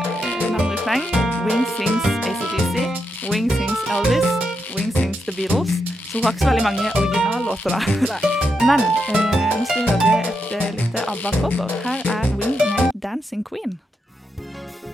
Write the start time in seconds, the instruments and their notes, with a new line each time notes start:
Already playing: cuban tres D4
0.04 high bongo, high conga, long guiro, maracas
0.22 cuban tres F4, high conga, maracas
0.40 high bongo, high conga, short guiro, maracas
0.58 double bass F2, cuban tres D4, short guiro, maracas
0.77 high bongo, high conga, long guiro, maracas
0.95 cuban tres F4, high conga, maracas
1.13 double bass C2, cuban tres A#3, high bongo, low bongo, high conga, short guiro, maracas
1.31 high conga, short guiro, maracas
1.50 cuban tres A#3, high bongo, high conga, long guiro, maracas
1.68 high bongo, high conga, maracas
1.86 cuban tres E4, high bongo, high conga, short guiro, maracas
2.04 double bass G2, cuban tres A#3, short guiro, maracas
2.22 high bongo, high conga, long guiro, maracas
2.41 cuban tres E4, high bongo, high conga, maracas
2.52 low bongo
2.58 double bass F2, cuban tres A#4, high conga, short guiro, maracas
2.65 low bongo
2.76 cuban tres C4, low bongo, high conga, short guiro, maracas
2.95 high conga, long guiro, maracas
3.13 high conga, maracas
3.31 high conga, short guiro, maracas
3.49 double bass C2, cuban tres A#4, high conga, short guiro, maracas
3.68 cuban tres A4, high conga, long guiro, maracas
3.86 cuban tres A#4, high conga, maracas
4.04 double bass A#1, cuban tres C5, high conga, short guiro, maracas
4.23 cuban tres A4, high conga, short guiro, maracas
4.41 cuban tres A#4, high conga, long guiro, maracas
4.59 high conga, maracas
4.77 high conga, short guiro, maracas
4.95 double bass F2, high conga, short guiro, maracas
5.13 high conga, long guiro, maracas
5.32 high conga, maracas
5.50 double bass G2, high conga, short guiro, maracas
5.68 high conga, short guiro, maracas
5.86 high conga, long guiro, maracas
6.05 high conga, maracas
6.22 high conga, short guiro, maracas
6.41 double bass D2, cuban tres G5, high conga, short guiro, maracas
6.59 cuban tres F5, high conga, long guiro, maracas
6.78 cuban tres E5, high conga, maracas
6.95 double bass C2, cuban tres D5, high conga, short guiro, maracas
7.14 cuban tres A#4, high conga, short guiro, maracas
7.32 high conga, long guiro, maracas
7.50 high conga, maracas
7.69 high conga, short guiro, maracas
7.87 double bass G2, high conga, short guiro, maracas
8.05 high conga, long guiro, maracas
8.23 cuban tres D5, high conga, maracas
8.41 double bass D2, cuban tres G5, low conga, short guiro, maracas
8.60 cuban tres A#5, low conga, short guiro, maracas
8.78 cuban tres A5, high bongo, high conga, long guiro, maracas
8.96 cuban tres C5, high conga, maracas
9.14 cuban tres E5, high bongo, high conga, short guiro, maracas
9.32 double bass F2, cuban tres A5, short guiro, maracas
9.50 cuban tres G5, high bongo, high conga, long guiro, maracas
9.69 cuban tres F5, high conga, maracas
9.87 double bass A#1, cuban tres G5, high bongo, low bongo, high conga, short guiro, maracas
10.00 cuban tres A5
10.05 high conga, short guiro, maracas
10.12 cuban tres D5
10.24 high bongo, high conga, long guiro, maracas
10.42 high bongo, high conga, maracas
10.60 high bongo, high conga, short guiro, maracas
10.78 double bass A#2, high conga, short guiro, maracas
10.96 high bongo, high conga, long guiro, maracas
11.14 high bongo, high conga, maracas
11.33 double bass C2, high bongo, low bongo, high conga, short guiro, maracas
11.51 high bongo, high conga, short guiro, maracas
11.69 high bongo, high conga, long guiro, maracas
11.87 high conga, maracas
12.05 high bongo, high conga, short guiro, maracas
12.23 double bass C2, high conga, short guiro, maracas
12.41 high bongo, high conga, long guiro, maracas
12.60 cuban tres D5, high conga, maracas
12.78 double bass F2, cuban tres G5, high bongo, low bongo, high conga, short guiro, maracas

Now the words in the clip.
eh, nevner i fleng. Wing sings ACDC. Wing sings Elvis. Wing sings The Beatles. Så hun har ikke så veldig mange originallåter, da. Men eh, nå skal vi høre et eh, lite ABBA-cover. Her er Wing med 'Dancing Queen'.